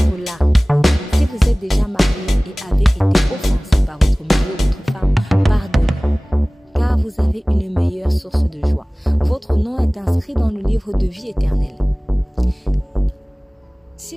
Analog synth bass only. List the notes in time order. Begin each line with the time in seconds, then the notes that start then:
0.41 D2
0.70 D3
0.84 D2
1.13 D2
1.42 G1
1.70 G1
1.99 G1
2.28 G1
2.71 G1
3.00 G2
3.15 G1
3.44 G1
3.73 G1
4.01 G1
4.30 G1
4.59 G1
5.02 G1
5.31 G2
5.46 G1
5.75 G1
6.03 D2
6.32 D2
6.75 D2
6.90 D2
7.19 D2
7.47 D2
7.76 F2
8.05 D2
8.34 D2
8.63 D2
9.06 D2
9.21 D2
9.49 D2
9.78 D2
10.07 F2
10.36 D2
10.65 G1
10.94 G1
11.37 G1
11.51 G1
11.80 G1
12.09 G1
12.38 B1
12.67 G1
12.95 G1